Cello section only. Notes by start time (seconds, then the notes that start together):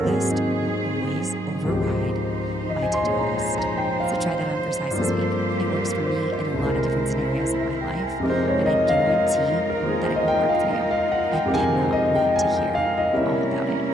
0.00 F#3 C4 G#4
1.65 F3 D#4 C5
4.95 G3 A#3 F4 G4
6.57 G#3 E4 A#4
8.21 D#4 F4
13.10 A#3 C#4 E4 A#4